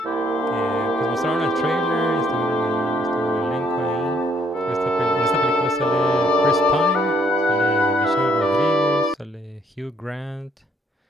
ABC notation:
X:1
M:12/8
L:1/8
Q:3/8=53
K:Fmix
V:1 name="Flute"
c'3 c'6 a3 | [K:D] z a3 a2 b b3 b2 |]
V:2 name="Oboe"
G8- G3 z | [K:D] A3 d3 f3 e d2 |]
V:3 name="Clarinet"
=E D E E3 D3 C3 | [K:D] z A3 A2 E E3 E2 |]
V:4 name="French horn"
B,3 C C B, A,3 C3 | [K:D] z D3 D2 D D3 D2 |]
V:5 name="Bassoon" clef=bass
C,,3 =E,,3 F,,6 | [K:D] F,,3 F,,3 G,,3 G,,3 |]